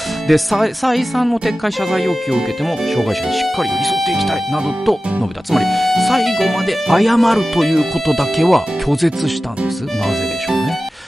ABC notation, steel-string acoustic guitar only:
X:1
M:4/4
L:1/8
Q:"Swing" 1/4=132
K:Bphr
V:1 name="Steel-string acoustic guitar"
[E,A,^CEA] z [E,A,CEA] z [E,A,CEA] z [E,A,CEA] z | [D,A,CFA] z [D,A,CFA] z [D,A,CFA] z [D,A,CFA] z | [G,,D,G,B,DG] z [G,,D,G,B,DG] z [G,,D,G,B,DG] z [G,,D,G,B,DG] z | [B,,F,A,DF] z [B,,F,A,DF] z [B,,F,A,DF] z [B,,F,A,DF] z |
[E,B,DG] z [E,B,DG] z [E,B,DG] z [E,B,DG] z | [C,G,CEG] z [C,G,CEG] z [C,G,CEG] z [C,G,CEG] z |]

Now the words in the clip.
で、再三の撤回謝罪要求を受けても、障害者にしっかり寄り添っていきたい、などと述べた。つまり、最後まで謝るということだけは拒絶したんです。なぜでしょうね。